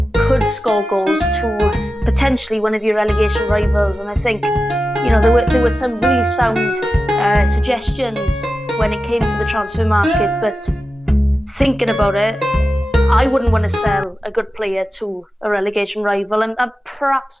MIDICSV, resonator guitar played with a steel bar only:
0, 0, Header, 1, 2, 480
1, 0, Start_track
1, 0, Key_signature, -5, "major"
1, 0, Tempo, 532387
1, 1579, Time_signature, 7, 3, 24, 8
1, 12654, End_track
2, 0, Start_track
2, 0, Title_t, "Resonator guitar played with a steel bar"
2, 0, Program_c, 0, 25
2, 130, Note_on_c, 0, 70, 90
2, 364, Note_off_c, 0, 70, 0
2, 367, Note_on_c, 0, 68, 79
2, 433, Note_off_c, 0, 68, 0
2, 608, Note_on_c, 0, 65, 81
2, 956, Note_off_c, 0, 65, 0
2, 959, Note_on_c, 0, 63, 73
2, 1080, Note_off_c, 0, 63, 0
2, 1084, Note_on_c, 0, 65, 82
2, 1426, Note_off_c, 0, 65, 0
2, 1438, Note_on_c, 0, 68, 77
2, 1551, Note_off_c, 0, 68, 0
2, 1555, Note_on_c, 0, 70, 83
2, 2779, Note_on_c, 0, 68, 74
2, 3008, Note_off_c, 0, 70, 0
2, 3023, Note_on_c, 0, 70, 75
2, 3027, Note_off_c, 0, 68, 0
2, 3946, Note_off_c, 0, 70, 0
2, 3993, Note_on_c, 0, 68, 74
2, 4234, Note_off_c, 0, 68, 0
2, 4236, Note_on_c, 0, 65, 70
2, 4466, Note_on_c, 0, 68, 87
2, 4476, Note_off_c, 0, 65, 0
2, 4710, Note_on_c, 0, 65, 72
2, 4711, Note_off_c, 0, 68, 0
2, 4953, Note_off_c, 0, 65, 0
2, 4958, Note_on_c, 0, 63, 83
2, 5397, Note_off_c, 0, 63, 0
2, 5431, Note_on_c, 0, 65, 86
2, 5873, Note_off_c, 0, 65, 0
2, 5911, Note_on_c, 0, 66, 74
2, 6152, Note_on_c, 0, 70, 91
2, 6153, Note_off_c, 0, 66, 0
2, 6384, Note_off_c, 0, 70, 0
2, 6387, Note_on_c, 0, 68, 91
2, 7356, Note_on_c, 0, 73, 91
2, 7373, Note_off_c, 0, 68, 0
2, 7572, Note_off_c, 0, 73, 0
2, 7603, Note_on_c, 0, 72, 86
2, 7830, Note_off_c, 0, 72, 0
2, 7834, Note_on_c, 0, 70, 96
2, 8317, Note_on_c, 0, 68, 90
2, 8322, Note_off_c, 0, 70, 0
2, 8992, Note_off_c, 0, 68, 0
2, 9046, Note_on_c, 0, 65, 72
2, 9717, Note_off_c, 0, 65, 0
2, 10706, Note_on_c, 0, 73, 91
2, 11189, Note_off_c, 0, 73, 0
2, 11192, Note_on_c, 0, 72, 97
2, 11632, Note_off_c, 0, 72, 0
2, 11665, Note_on_c, 0, 70, 93
2, 12384, Note_on_c, 0, 68, 80
2, 12403, Note_off_c, 0, 70, 0
2, 12654, Note_off_c, 0, 68, 0
2, 12654, End_track
0, 0, End_of_file